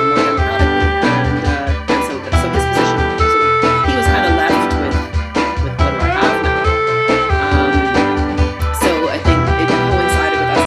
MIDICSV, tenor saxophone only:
0, 0, Header, 1, 2, 480
1, 0, Start_track
1, 0, Key_signature, 1, "major"
1, 0, Tempo, 432900
1, 656, Time_signature, 4, 2, 24, 8
1, 11813, End_track
2, 0, Start_track
2, 0, Title_t, "Tenor saxophone"
2, 0, Program_c, 0, 66
2, 0, Note_on_c, 0, 69, 116
2, 428, Note_on_c, 0, 67, 101
2, 445, Note_off_c, 0, 69, 0
2, 1862, Note_off_c, 0, 67, 0
2, 2584, Note_on_c, 0, 64, 93
2, 2827, Note_on_c, 0, 67, 110
2, 2843, Note_off_c, 0, 64, 0
2, 3299, Note_off_c, 0, 67, 0
2, 3305, Note_on_c, 0, 67, 88
2, 3524, Note_off_c, 0, 67, 0
2, 3548, Note_on_c, 0, 69, 119
2, 4262, Note_on_c, 0, 67, 98
2, 4279, Note_off_c, 0, 69, 0
2, 5698, Note_off_c, 0, 67, 0
2, 6427, Note_on_c, 0, 64, 95
2, 6673, Note_on_c, 0, 67, 106
2, 6690, Note_off_c, 0, 64, 0
2, 7128, Note_off_c, 0, 67, 0
2, 7135, Note_on_c, 0, 67, 100
2, 7374, Note_on_c, 0, 69, 115
2, 7390, Note_off_c, 0, 67, 0
2, 8094, Note_on_c, 0, 67, 105
2, 8111, Note_off_c, 0, 69, 0
2, 9535, Note_off_c, 0, 67, 0
2, 10281, Note_on_c, 0, 64, 100
2, 10513, Note_on_c, 0, 67, 114
2, 10529, Note_off_c, 0, 64, 0
2, 10985, Note_off_c, 0, 67, 0
2, 10994, Note_on_c, 0, 67, 115
2, 11716, Note_on_c, 0, 64, 98
2, 11733, Note_off_c, 0, 67, 0
2, 11813, Note_off_c, 0, 64, 0
2, 11813, End_track
0, 0, End_of_file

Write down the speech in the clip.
more democratically and uh, and so so his position so he was kind of left with with what do I have now? Um, so I think it coincided with us